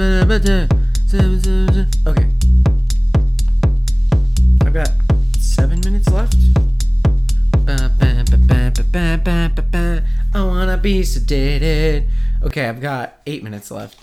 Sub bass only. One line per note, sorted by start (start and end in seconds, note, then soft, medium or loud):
0.00 0.18 E1 medium
0.46 0.67 D1 loud
0.95 1.15 E1 loud
1.44 1.64 E1 loud
1.93 2.13 E1 medium
2.41 2.62 B1 medium
2.90 3.11 E1 medium
3.39 3.59 E1 loud
3.88 4.08 E1 medium
4.37 4.57 B1 medium
4.85 5.06 E1 medium
5.34 5.54 E1 loud
5.83 6.03 E1 medium
6.32 6.52 B1 medium
6.80 7.01 E1 medium
7.29 7.50 E1 loud
7.78 7.98 E1 medium
8.27 8.47 B1 medium
8.76 8.96 E1 medium
9.00 12.51 E1 medium